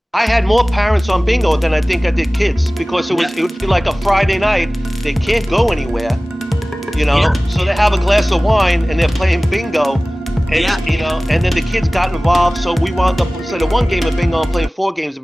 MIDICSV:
0, 0, Header, 1, 5, 480
1, 0, Start_track
1, 0, Tempo, 416667
1, 306, Time_signature, 4, 2, 24, 8
1, 16931, End_track
2, 0, Start_track
2, 0, Title_t, "Synth texture"
2, 0, Program_c, 0, 99
2, 7986, Note_on_c, 0, 77, 82
2, 7988, Note_on_c, 0, 65, 83
2, 16931, Note_off_c, 0, 65, 0
2, 16931, Note_off_c, 0, 77, 0
2, 16931, End_track
3, 0, Start_track
3, 0, Title_t, "Kalimba"
3, 0, Program_c, 1, 108
3, 306, Note_on_c, 1, 58, 82
3, 409, Note_off_c, 1, 58, 0
3, 548, Note_on_c, 1, 58, 72
3, 650, Note_off_c, 1, 58, 0
3, 786, Note_on_c, 1, 58, 78
3, 889, Note_off_c, 1, 58, 0
3, 1026, Note_on_c, 1, 57, 69
3, 1140, Note_off_c, 1, 57, 0
3, 1267, Note_on_c, 1, 65, 78
3, 1328, Note_off_c, 1, 65, 0
3, 1388, Note_on_c, 1, 65, 77
3, 1490, Note_off_c, 1, 65, 0
3, 1506, Note_on_c, 1, 65, 97
3, 1610, Note_off_c, 1, 65, 0
3, 1628, Note_on_c, 1, 58, 72
3, 1742, Note_off_c, 1, 58, 0
3, 1748, Note_on_c, 1, 60, 81
3, 1809, Note_off_c, 1, 60, 0
3, 1987, Note_on_c, 1, 58, 72
3, 2090, Note_off_c, 1, 58, 0
3, 2228, Note_on_c, 1, 58, 82
3, 2330, Note_off_c, 1, 58, 0
3, 2467, Note_on_c, 1, 58, 73
3, 2570, Note_off_c, 1, 58, 0
3, 2708, Note_on_c, 1, 57, 81
3, 2821, Note_off_c, 1, 57, 0
3, 2947, Note_on_c, 1, 65, 71
3, 3009, Note_off_c, 1, 65, 0
3, 3067, Note_on_c, 1, 65, 72
3, 3170, Note_off_c, 1, 65, 0
3, 3188, Note_on_c, 1, 65, 96
3, 3290, Note_off_c, 1, 65, 0
3, 3307, Note_on_c, 1, 58, 75
3, 3421, Note_off_c, 1, 58, 0
3, 3428, Note_on_c, 1, 60, 72
3, 3489, Note_off_c, 1, 60, 0
3, 3669, Note_on_c, 1, 58, 79
3, 3771, Note_off_c, 1, 58, 0
3, 3907, Note_on_c, 1, 58, 74
3, 4010, Note_off_c, 1, 58, 0
3, 4149, Note_on_c, 1, 58, 82
3, 4251, Note_off_c, 1, 58, 0
3, 4388, Note_on_c, 1, 57, 73
3, 4501, Note_off_c, 1, 57, 0
3, 4628, Note_on_c, 1, 65, 82
3, 4689, Note_off_c, 1, 65, 0
3, 4749, Note_on_c, 1, 65, 81
3, 4851, Note_off_c, 1, 65, 0
3, 4869, Note_on_c, 1, 65, 95
3, 4971, Note_off_c, 1, 65, 0
3, 4986, Note_on_c, 1, 58, 76
3, 5100, Note_off_c, 1, 58, 0
3, 5108, Note_on_c, 1, 60, 82
3, 5169, Note_off_c, 1, 60, 0
3, 5346, Note_on_c, 1, 58, 73
3, 5449, Note_off_c, 1, 58, 0
3, 5587, Note_on_c, 1, 58, 81
3, 5690, Note_off_c, 1, 58, 0
3, 5827, Note_on_c, 1, 58, 74
3, 5930, Note_off_c, 1, 58, 0
3, 6069, Note_on_c, 1, 57, 87
3, 6182, Note_off_c, 1, 57, 0
3, 6308, Note_on_c, 1, 65, 74
3, 6369, Note_off_c, 1, 65, 0
3, 6426, Note_on_c, 1, 65, 74
3, 6529, Note_off_c, 1, 65, 0
3, 6546, Note_on_c, 1, 65, 101
3, 6650, Note_off_c, 1, 65, 0
3, 6667, Note_on_c, 1, 58, 81
3, 6781, Note_off_c, 1, 58, 0
3, 6787, Note_on_c, 1, 60, 73
3, 6849, Note_off_c, 1, 60, 0
3, 7027, Note_on_c, 1, 58, 77
3, 7130, Note_off_c, 1, 58, 0
3, 7265, Note_on_c, 1, 58, 77
3, 7369, Note_off_c, 1, 58, 0
3, 7385, Note_on_c, 1, 58, 100
3, 7500, Note_off_c, 1, 58, 0
3, 7507, Note_on_c, 1, 70, 97
3, 7610, Note_off_c, 1, 70, 0
3, 7746, Note_on_c, 1, 62, 73
3, 7808, Note_off_c, 1, 62, 0
3, 7866, Note_on_c, 1, 65, 75
3, 7969, Note_off_c, 1, 65, 0
3, 7985, Note_on_c, 1, 58, 83
3, 8089, Note_off_c, 1, 58, 0
3, 8224, Note_on_c, 1, 58, 75
3, 8328, Note_off_c, 1, 58, 0
3, 8465, Note_on_c, 1, 58, 82
3, 8569, Note_off_c, 1, 58, 0
3, 8705, Note_on_c, 1, 57, 68
3, 8820, Note_off_c, 1, 57, 0
3, 8944, Note_on_c, 1, 65, 79
3, 9007, Note_off_c, 1, 65, 0
3, 9065, Note_on_c, 1, 65, 79
3, 9169, Note_off_c, 1, 65, 0
3, 9182, Note_on_c, 1, 65, 102
3, 9288, Note_off_c, 1, 65, 0
3, 9304, Note_on_c, 1, 58, 77
3, 9419, Note_off_c, 1, 58, 0
3, 9425, Note_on_c, 1, 60, 77
3, 9488, Note_off_c, 1, 60, 0
3, 9665, Note_on_c, 1, 58, 72
3, 9769, Note_off_c, 1, 58, 0
3, 9906, Note_on_c, 1, 58, 85
3, 10009, Note_off_c, 1, 58, 0
3, 10147, Note_on_c, 1, 58, 74
3, 10250, Note_off_c, 1, 58, 0
3, 10386, Note_on_c, 1, 57, 83
3, 10500, Note_off_c, 1, 57, 0
3, 10625, Note_on_c, 1, 65, 71
3, 10688, Note_off_c, 1, 65, 0
3, 10746, Note_on_c, 1, 65, 72
3, 10849, Note_off_c, 1, 65, 0
3, 10867, Note_on_c, 1, 65, 97
3, 10970, Note_off_c, 1, 65, 0
3, 10985, Note_on_c, 1, 58, 77
3, 11100, Note_off_c, 1, 58, 0
3, 11106, Note_on_c, 1, 60, 74
3, 11168, Note_off_c, 1, 60, 0
3, 11344, Note_on_c, 1, 58, 80
3, 11448, Note_off_c, 1, 58, 0
3, 11584, Note_on_c, 1, 58, 73
3, 11688, Note_off_c, 1, 58, 0
3, 11824, Note_on_c, 1, 58, 83
3, 11928, Note_off_c, 1, 58, 0
3, 12066, Note_on_c, 1, 57, 71
3, 12180, Note_off_c, 1, 57, 0
3, 12305, Note_on_c, 1, 65, 87
3, 12367, Note_off_c, 1, 65, 0
3, 12425, Note_on_c, 1, 65, 77
3, 12529, Note_off_c, 1, 65, 0
3, 12545, Note_on_c, 1, 65, 96
3, 12649, Note_off_c, 1, 65, 0
3, 12665, Note_on_c, 1, 58, 72
3, 12780, Note_off_c, 1, 58, 0
3, 12786, Note_on_c, 1, 60, 80
3, 12848, Note_off_c, 1, 60, 0
3, 13027, Note_on_c, 1, 58, 72
3, 13130, Note_off_c, 1, 58, 0
3, 13267, Note_on_c, 1, 58, 83
3, 13370, Note_off_c, 1, 58, 0
3, 13506, Note_on_c, 1, 58, 75
3, 13609, Note_off_c, 1, 58, 0
3, 13745, Note_on_c, 1, 57, 84
3, 13860, Note_off_c, 1, 57, 0
3, 13985, Note_on_c, 1, 65, 75
3, 14048, Note_off_c, 1, 65, 0
3, 14106, Note_on_c, 1, 65, 75
3, 14209, Note_off_c, 1, 65, 0
3, 14226, Note_on_c, 1, 65, 99
3, 14329, Note_off_c, 1, 65, 0
3, 14346, Note_on_c, 1, 58, 78
3, 14460, Note_off_c, 1, 58, 0
3, 14466, Note_on_c, 1, 60, 68
3, 14528, Note_off_c, 1, 60, 0
3, 14707, Note_on_c, 1, 58, 80
3, 14810, Note_off_c, 1, 58, 0
3, 14948, Note_on_c, 1, 58, 73
3, 15050, Note_off_c, 1, 58, 0
3, 15067, Note_on_c, 1, 58, 97
3, 15181, Note_off_c, 1, 58, 0
3, 15186, Note_on_c, 1, 70, 94
3, 15289, Note_off_c, 1, 70, 0
3, 15426, Note_on_c, 1, 62, 73
3, 15488, Note_off_c, 1, 62, 0
3, 15546, Note_on_c, 1, 65, 71
3, 15650, Note_off_c, 1, 65, 0
3, 15668, Note_on_c, 1, 65, 86
3, 15729, Note_off_c, 1, 65, 0
3, 15787, Note_on_c, 1, 65, 76
3, 15890, Note_off_c, 1, 65, 0
3, 15908, Note_on_c, 1, 65, 97
3, 16010, Note_off_c, 1, 65, 0
3, 16026, Note_on_c, 1, 58, 76
3, 16141, Note_off_c, 1, 58, 0
3, 16146, Note_on_c, 1, 60, 84
3, 16208, Note_off_c, 1, 60, 0
3, 16387, Note_on_c, 1, 58, 73
3, 16490, Note_off_c, 1, 58, 0
3, 16626, Note_on_c, 1, 65, 79
3, 16688, Note_off_c, 1, 65, 0
3, 16867, Note_on_c, 1, 58, 74
3, 16931, Note_off_c, 1, 58, 0
3, 16931, End_track
4, 0, Start_track
4, 0, Title_t, "Sub bass"
4, 0, Program_c, 2, 38
4, 308, Note_on_c, 2, 34, 100
4, 610, Note_off_c, 2, 34, 0
4, 666, Note_on_c, 2, 34, 79
4, 969, Note_off_c, 2, 34, 0
4, 1027, Note_on_c, 2, 38, 86
4, 1111, Note_off_c, 2, 38, 0
4, 1266, Note_on_c, 2, 34, 92
4, 2169, Note_off_c, 2, 34, 0
4, 2227, Note_on_c, 2, 34, 98
4, 2529, Note_off_c, 2, 34, 0
4, 2586, Note_on_c, 2, 34, 77
4, 2889, Note_off_c, 2, 34, 0
4, 2947, Note_on_c, 2, 38, 82
4, 3031, Note_off_c, 2, 38, 0
4, 4147, Note_on_c, 2, 27, 101
4, 4450, Note_off_c, 2, 27, 0
4, 4506, Note_on_c, 2, 27, 82
4, 4809, Note_off_c, 2, 27, 0
4, 4868, Note_on_c, 2, 29, 82
4, 4952, Note_off_c, 2, 29, 0
4, 5107, Note_on_c, 2, 27, 86
4, 6010, Note_off_c, 2, 27, 0
4, 6067, Note_on_c, 2, 27, 96
4, 6370, Note_off_c, 2, 27, 0
4, 6427, Note_on_c, 2, 27, 81
4, 6730, Note_off_c, 2, 27, 0
4, 6786, Note_on_c, 2, 29, 86
4, 6871, Note_off_c, 2, 29, 0
4, 7988, Note_on_c, 2, 34, 101
4, 8290, Note_off_c, 2, 34, 0
4, 8347, Note_on_c, 2, 34, 79
4, 8649, Note_off_c, 2, 34, 0
4, 8706, Note_on_c, 2, 38, 84
4, 8791, Note_off_c, 2, 38, 0
4, 8946, Note_on_c, 2, 34, 92
4, 9849, Note_off_c, 2, 34, 0
4, 9907, Note_on_c, 2, 34, 96
4, 10210, Note_off_c, 2, 34, 0
4, 10267, Note_on_c, 2, 34, 82
4, 10570, Note_off_c, 2, 34, 0
4, 10626, Note_on_c, 2, 38, 86
4, 10711, Note_off_c, 2, 38, 0
4, 11826, Note_on_c, 2, 27, 103
4, 12129, Note_off_c, 2, 27, 0
4, 12186, Note_on_c, 2, 27, 78
4, 12489, Note_off_c, 2, 27, 0
4, 12547, Note_on_c, 2, 29, 85
4, 12631, Note_off_c, 2, 29, 0
4, 12787, Note_on_c, 2, 27, 94
4, 13690, Note_off_c, 2, 27, 0
4, 13748, Note_on_c, 2, 27, 102
4, 14050, Note_off_c, 2, 27, 0
4, 14108, Note_on_c, 2, 27, 80
4, 14410, Note_off_c, 2, 27, 0
4, 14468, Note_on_c, 2, 29, 85
4, 14551, Note_off_c, 2, 29, 0
4, 14946, Note_on_c, 2, 34, 101
4, 15069, Note_on_c, 2, 29, 80
4, 15086, Note_off_c, 2, 34, 0
4, 15152, Note_off_c, 2, 29, 0
4, 15188, Note_on_c, 2, 34, 104
4, 15272, Note_off_c, 2, 34, 0
4, 15668, Note_on_c, 2, 30, 105
4, 15970, Note_off_c, 2, 30, 0
4, 16027, Note_on_c, 2, 30, 79
4, 16329, Note_off_c, 2, 30, 0
4, 16388, Note_on_c, 2, 34, 87
4, 16471, Note_off_c, 2, 34, 0
4, 16628, Note_on_c, 2, 30, 92
4, 16931, Note_off_c, 2, 30, 0
4, 16931, End_track
5, 0, Start_track
5, 0, Title_t, "Drums"
5, 306, Note_on_c, 9, 42, 64
5, 421, Note_off_c, 9, 42, 0
5, 666, Note_on_c, 9, 42, 51
5, 781, Note_off_c, 9, 42, 0
5, 786, Note_on_c, 9, 42, 65
5, 901, Note_off_c, 9, 42, 0
5, 1145, Note_on_c, 9, 42, 51
5, 1260, Note_off_c, 9, 42, 0
5, 1265, Note_on_c, 9, 42, 64
5, 1380, Note_off_c, 9, 42, 0
5, 1625, Note_on_c, 9, 42, 49
5, 1740, Note_off_c, 9, 42, 0
5, 1744, Note_on_c, 9, 42, 65
5, 1859, Note_off_c, 9, 42, 0
5, 1866, Note_on_c, 9, 42, 64
5, 1981, Note_off_c, 9, 42, 0
5, 2104, Note_on_c, 9, 42, 51
5, 2219, Note_off_c, 9, 42, 0
5, 2225, Note_on_c, 9, 42, 65
5, 2340, Note_off_c, 9, 42, 0
5, 2586, Note_on_c, 9, 42, 51
5, 2701, Note_off_c, 9, 42, 0
5, 2706, Note_on_c, 9, 42, 70
5, 2821, Note_off_c, 9, 42, 0
5, 3067, Note_on_c, 9, 42, 54
5, 3182, Note_off_c, 9, 42, 0
5, 3187, Note_on_c, 9, 42, 64
5, 3302, Note_off_c, 9, 42, 0
5, 3666, Note_on_c, 9, 42, 65
5, 3782, Note_off_c, 9, 42, 0
5, 3787, Note_on_c, 9, 42, 61
5, 3816, Note_off_c, 9, 42, 0
5, 3816, Note_on_c, 9, 42, 50
5, 3847, Note_off_c, 9, 42, 0
5, 3847, Note_on_c, 9, 42, 42
5, 3877, Note_off_c, 9, 42, 0
5, 3877, Note_on_c, 9, 42, 34
5, 3906, Note_off_c, 9, 42, 0
5, 3906, Note_on_c, 9, 42, 26
5, 3937, Note_off_c, 9, 42, 0
5, 3937, Note_on_c, 9, 42, 22
5, 3967, Note_off_c, 9, 42, 0
5, 3967, Note_on_c, 9, 42, 18
5, 3996, Note_off_c, 9, 42, 0
5, 3996, Note_on_c, 9, 42, 14
5, 4026, Note_off_c, 9, 42, 0
5, 4026, Note_on_c, 9, 42, 54
5, 4142, Note_off_c, 9, 42, 0
5, 4147, Note_on_c, 9, 42, 65
5, 4262, Note_off_c, 9, 42, 0
5, 4267, Note_on_c, 9, 36, 127
5, 4382, Note_off_c, 9, 36, 0
5, 4506, Note_on_c, 9, 42, 54
5, 4622, Note_off_c, 9, 42, 0
5, 4627, Note_on_c, 9, 42, 31
5, 4666, Note_off_c, 9, 42, 0
5, 4666, Note_on_c, 9, 42, 43
5, 4707, Note_off_c, 9, 42, 0
5, 4707, Note_on_c, 9, 42, 51
5, 4822, Note_off_c, 9, 42, 0
5, 4868, Note_on_c, 9, 36, 107
5, 4983, Note_off_c, 9, 36, 0
5, 4988, Note_on_c, 9, 42, 55
5, 5103, Note_off_c, 9, 42, 0
5, 5468, Note_on_c, 9, 42, 50
5, 5583, Note_off_c, 9, 42, 0
5, 5587, Note_on_c, 9, 42, 31
5, 5619, Note_off_c, 9, 42, 0
5, 5619, Note_on_c, 9, 42, 32
5, 5648, Note_off_c, 9, 42, 0
5, 5648, Note_on_c, 9, 42, 38
5, 5679, Note_off_c, 9, 42, 0
5, 5679, Note_on_c, 9, 42, 40
5, 5708, Note_off_c, 9, 42, 0
5, 5708, Note_on_c, 9, 42, 62
5, 5737, Note_off_c, 9, 42, 0
5, 5737, Note_on_c, 9, 42, 51
5, 5767, Note_off_c, 9, 42, 0
5, 5767, Note_on_c, 9, 42, 54
5, 5798, Note_off_c, 9, 42, 0
5, 5798, Note_on_c, 9, 42, 58
5, 5913, Note_off_c, 9, 42, 0
5, 5948, Note_on_c, 9, 36, 111
5, 5948, Note_on_c, 9, 42, 52
5, 6063, Note_off_c, 9, 36, 0
5, 6063, Note_off_c, 9, 42, 0
5, 6069, Note_on_c, 9, 42, 28
5, 6108, Note_off_c, 9, 42, 0
5, 6108, Note_on_c, 9, 42, 33
5, 6148, Note_off_c, 9, 42, 0
5, 6148, Note_on_c, 9, 42, 41
5, 6190, Note_off_c, 9, 42, 0
5, 6190, Note_on_c, 9, 42, 43
5, 6229, Note_off_c, 9, 42, 0
5, 6229, Note_on_c, 9, 42, 49
5, 6269, Note_off_c, 9, 42, 0
5, 6269, Note_on_c, 9, 42, 56
5, 6384, Note_off_c, 9, 42, 0
5, 6427, Note_on_c, 9, 36, 121
5, 6429, Note_on_c, 9, 42, 51
5, 6542, Note_off_c, 9, 36, 0
5, 6544, Note_off_c, 9, 42, 0
5, 6548, Note_on_c, 9, 42, 67
5, 6663, Note_off_c, 9, 42, 0
5, 6908, Note_on_c, 9, 42, 52
5, 7024, Note_off_c, 9, 42, 0
5, 7027, Note_on_c, 9, 36, 105
5, 7028, Note_on_c, 9, 42, 65
5, 7143, Note_off_c, 9, 36, 0
5, 7143, Note_off_c, 9, 42, 0
5, 7387, Note_on_c, 9, 42, 47
5, 7503, Note_off_c, 9, 42, 0
5, 7507, Note_on_c, 9, 36, 121
5, 7507, Note_on_c, 9, 42, 64
5, 7622, Note_off_c, 9, 36, 0
5, 7623, Note_off_c, 9, 42, 0
5, 7626, Note_on_c, 9, 37, 55
5, 7626, Note_on_c, 9, 42, 60
5, 7742, Note_off_c, 9, 37, 0
5, 7742, Note_off_c, 9, 42, 0
5, 7747, Note_on_c, 9, 37, 78
5, 7862, Note_off_c, 9, 37, 0
5, 7867, Note_on_c, 9, 42, 51
5, 7926, Note_on_c, 9, 37, 80
5, 7982, Note_off_c, 9, 42, 0
5, 7985, Note_on_c, 9, 42, 81
5, 8041, Note_off_c, 9, 37, 0
5, 8100, Note_off_c, 9, 42, 0
5, 8105, Note_on_c, 9, 42, 53
5, 8221, Note_off_c, 9, 42, 0
5, 8227, Note_on_c, 9, 36, 46
5, 8257, Note_off_c, 9, 36, 0
5, 8257, Note_on_c, 9, 36, 53
5, 8287, Note_off_c, 9, 36, 0
5, 8287, Note_on_c, 9, 36, 59
5, 8317, Note_off_c, 9, 36, 0
5, 8317, Note_on_c, 9, 36, 66
5, 8347, Note_off_c, 9, 36, 0
5, 8347, Note_on_c, 9, 36, 72
5, 8377, Note_off_c, 9, 36, 0
5, 8377, Note_on_c, 9, 36, 77
5, 8407, Note_off_c, 9, 36, 0
5, 8407, Note_on_c, 9, 36, 83
5, 8436, Note_off_c, 9, 36, 0
5, 8436, Note_on_c, 9, 36, 91
5, 8466, Note_on_c, 9, 38, 122
5, 8466, Note_on_c, 9, 42, 85
5, 8552, Note_off_c, 9, 36, 0
5, 8581, Note_off_c, 9, 38, 0
5, 8581, Note_off_c, 9, 42, 0
5, 8586, Note_on_c, 9, 42, 23
5, 8667, Note_off_c, 9, 42, 0
5, 8667, Note_on_c, 9, 42, 34
5, 8706, Note_on_c, 9, 36, 120
5, 8747, Note_off_c, 9, 42, 0
5, 8747, Note_on_c, 9, 42, 41
5, 8822, Note_off_c, 9, 36, 0
5, 8862, Note_off_c, 9, 42, 0
5, 8947, Note_on_c, 9, 42, 78
5, 9062, Note_off_c, 9, 42, 0
5, 9067, Note_on_c, 9, 42, 54
5, 9182, Note_off_c, 9, 42, 0
5, 9306, Note_on_c, 9, 42, 36
5, 9422, Note_off_c, 9, 42, 0
5, 9427, Note_on_c, 9, 38, 115
5, 9427, Note_on_c, 9, 42, 80
5, 9542, Note_off_c, 9, 38, 0
5, 9542, Note_off_c, 9, 42, 0
5, 9548, Note_on_c, 9, 42, 56
5, 9663, Note_off_c, 9, 42, 0
5, 9787, Note_on_c, 9, 36, 114
5, 9902, Note_off_c, 9, 36, 0
5, 9907, Note_on_c, 9, 42, 84
5, 10023, Note_off_c, 9, 42, 0
5, 10027, Note_on_c, 9, 42, 54
5, 10142, Note_off_c, 9, 42, 0
5, 10387, Note_on_c, 9, 36, 110
5, 10387, Note_on_c, 9, 38, 56
5, 10387, Note_on_c, 9, 42, 85
5, 10467, Note_off_c, 9, 38, 0
5, 10467, Note_on_c, 9, 38, 79
5, 10502, Note_off_c, 9, 36, 0
5, 10502, Note_off_c, 9, 42, 0
5, 10506, Note_on_c, 9, 42, 53
5, 10546, Note_off_c, 9, 38, 0
5, 10546, Note_on_c, 9, 38, 96
5, 10621, Note_off_c, 9, 42, 0
5, 10661, Note_off_c, 9, 38, 0
5, 10866, Note_on_c, 9, 42, 82
5, 10867, Note_on_c, 9, 36, 124
5, 10981, Note_off_c, 9, 42, 0
5, 10982, Note_off_c, 9, 36, 0
5, 10986, Note_on_c, 9, 42, 52
5, 11101, Note_off_c, 9, 42, 0
5, 11226, Note_on_c, 9, 42, 35
5, 11341, Note_off_c, 9, 42, 0
5, 11346, Note_on_c, 9, 42, 79
5, 11461, Note_off_c, 9, 42, 0
5, 11466, Note_on_c, 9, 36, 106
5, 11582, Note_off_c, 9, 36, 0
5, 11824, Note_on_c, 9, 42, 79
5, 11940, Note_off_c, 9, 42, 0
5, 11946, Note_on_c, 9, 36, 122
5, 12062, Note_off_c, 9, 36, 0
5, 12305, Note_on_c, 9, 38, 127
5, 12305, Note_on_c, 9, 42, 85
5, 12420, Note_off_c, 9, 38, 0
5, 12420, Note_off_c, 9, 42, 0
5, 12425, Note_on_c, 9, 42, 54
5, 12541, Note_off_c, 9, 42, 0
5, 12546, Note_on_c, 9, 36, 116
5, 12662, Note_off_c, 9, 36, 0
5, 12786, Note_on_c, 9, 42, 79
5, 12901, Note_off_c, 9, 42, 0
5, 12907, Note_on_c, 9, 42, 49
5, 12936, Note_off_c, 9, 42, 0
5, 12936, Note_on_c, 9, 42, 44
5, 12967, Note_off_c, 9, 42, 0
5, 12967, Note_on_c, 9, 42, 33
5, 12997, Note_off_c, 9, 42, 0
5, 12997, Note_on_c, 9, 42, 27
5, 13027, Note_on_c, 9, 36, 117
5, 13057, Note_off_c, 9, 36, 0
5, 13057, Note_off_c, 9, 42, 0
5, 13057, Note_on_c, 9, 36, 93
5, 13057, Note_on_c, 9, 42, 19
5, 13087, Note_off_c, 9, 36, 0
5, 13087, Note_off_c, 9, 42, 0
5, 13087, Note_on_c, 9, 36, 74
5, 13087, Note_on_c, 9, 42, 16
5, 13116, Note_off_c, 9, 36, 0
5, 13116, Note_on_c, 9, 36, 67
5, 13117, Note_off_c, 9, 42, 0
5, 13117, Note_on_c, 9, 42, 13
5, 13147, Note_off_c, 9, 36, 0
5, 13147, Note_off_c, 9, 42, 0
5, 13147, Note_on_c, 9, 36, 57
5, 13147, Note_on_c, 9, 42, 37
5, 13176, Note_off_c, 9, 36, 0
5, 13176, Note_on_c, 9, 36, 45
5, 13207, Note_off_c, 9, 36, 0
5, 13207, Note_on_c, 9, 36, 38
5, 13237, Note_off_c, 9, 36, 0
5, 13237, Note_on_c, 9, 36, 30
5, 13262, Note_off_c, 9, 42, 0
5, 13266, Note_on_c, 9, 38, 123
5, 13266, Note_on_c, 9, 42, 76
5, 13352, Note_off_c, 9, 36, 0
5, 13382, Note_off_c, 9, 38, 0
5, 13382, Note_off_c, 9, 42, 0
5, 13386, Note_on_c, 9, 42, 54
5, 13502, Note_off_c, 9, 42, 0
5, 13627, Note_on_c, 9, 36, 114
5, 13742, Note_off_c, 9, 36, 0
5, 13747, Note_on_c, 9, 42, 77
5, 13862, Note_off_c, 9, 42, 0
5, 13867, Note_on_c, 9, 42, 52
5, 13982, Note_off_c, 9, 42, 0
5, 14107, Note_on_c, 9, 36, 119
5, 14223, Note_off_c, 9, 36, 0
5, 14227, Note_on_c, 9, 38, 127
5, 14227, Note_on_c, 9, 42, 80
5, 14342, Note_off_c, 9, 38, 0
5, 14342, Note_off_c, 9, 42, 0
5, 14468, Note_on_c, 9, 42, 49
5, 14583, Note_off_c, 9, 42, 0
5, 14708, Note_on_c, 9, 36, 110
5, 14708, Note_on_c, 9, 42, 79
5, 14823, Note_off_c, 9, 36, 0
5, 14823, Note_off_c, 9, 42, 0
5, 14827, Note_on_c, 9, 42, 49
5, 14943, Note_off_c, 9, 42, 0
5, 15068, Note_on_c, 9, 42, 34
5, 15184, Note_off_c, 9, 42, 0
5, 15188, Note_on_c, 9, 36, 122
5, 15189, Note_on_c, 9, 38, 118
5, 15189, Note_on_c, 9, 42, 74
5, 15303, Note_off_c, 9, 36, 0
5, 15304, Note_off_c, 9, 38, 0
5, 15304, Note_off_c, 9, 42, 0
5, 15668, Note_on_c, 9, 42, 76
5, 15783, Note_off_c, 9, 42, 0
5, 15789, Note_on_c, 9, 37, 49
5, 15789, Note_on_c, 9, 42, 49
5, 15904, Note_off_c, 9, 37, 0
5, 15904, Note_off_c, 9, 42, 0
5, 15908, Note_on_c, 9, 36, 105
5, 15908, Note_on_c, 9, 37, 52
5, 16023, Note_off_c, 9, 36, 0
5, 16023, Note_off_c, 9, 37, 0
5, 16148, Note_on_c, 9, 38, 121
5, 16148, Note_on_c, 9, 42, 81
5, 16263, Note_off_c, 9, 38, 0
5, 16263, Note_off_c, 9, 42, 0
5, 16268, Note_on_c, 9, 42, 48
5, 16383, Note_off_c, 9, 42, 0
5, 16388, Note_on_c, 9, 36, 117
5, 16503, Note_off_c, 9, 36, 0
5, 16629, Note_on_c, 9, 42, 74
5, 16744, Note_off_c, 9, 42, 0
5, 16747, Note_on_c, 9, 42, 50
5, 16863, Note_off_c, 9, 42, 0
5, 16931, End_track
0, 0, End_of_file